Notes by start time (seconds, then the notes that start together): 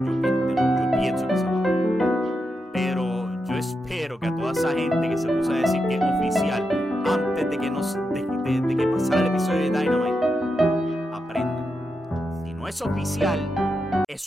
Already playing: C3
0.07 E4
0.24 G3 C5
0.41 C4
0.57 C3 F#5
0.76 E4
0.93 G3 E5
1.13 C4
1.29 F#3 D5
1.47 F#4
1.65 E4 C5
1.84 A3
2.00 B3 D#4 F#4 B4
2.75 F#3
3.49 B2
4.22 E3
4.40 G4
4.56 E4 B4
4.75 B3
4.91 E3 E5
5.09 G4
5.28 E4 D5
5.46 B3
5.64 F#3 E5
5.84 A4
6.01 D4 F#5
6.19 A3
6.36 G3 E5
6.55 G4
6.70 D4 D5
6.91 B3
7.05 G3 B4
7.24 G4
7.41 D4
7.59 B3
7.77 G3
7.95 G4
8.11 D4
8.29 B3
8.45 C3
8.63 E4
8.79 C4 A4
8.96 G3
9.12 F#3 D5
9.33 F#4
9.50 E4 C5
9.70 A3
9.86 B3 B4
10.05 F#4
10.22 D#4 D#5
10.41 B3
10.59 E3 E4 G4 D#5
11.35 B2 E5
12.11 E2
12.85 G1 G2
13.21 G2 D4 D5
13.56 G2 G4 G5
13.92 G2 F#4 F#5